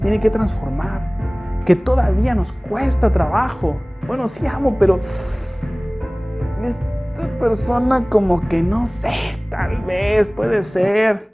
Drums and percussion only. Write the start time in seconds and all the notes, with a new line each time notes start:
0.02 kick, ride
0.42 kick, ride
0.82 snare, ride
1.04 ride
1.21 kick, ride
1.44 ride
1.61 open hi-hat
2.02 snare, ride
2.24 kick
2.42 ride
2.66 snare
2.81 ride
3.21 kick, ride
3.61 kick, ride
4.01 snare, ride
4.41 kick, ride
4.81 kick, ride
5.21 ride
5.61 snare, ride
5.84 ride
6.01 ride
6.41 kick, ride
6.81 kick, ride
7.21 snare, ride
7.44 ride
7.61 kick, ride
7.84 ride
8.01 open hi-hat
8.41 snare, ride
8.64 kick
8.81 ride
9.06 snare
9.21 ride
9.61 kick, ride
10.01 kick, ride
10.41 snare, ride
10.81 snare, ride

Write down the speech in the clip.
tiene que transformar, que todavía nos cuesta trabajo. Bueno, sí amo, pero esta persona como que no sé, tal vez, puede ser,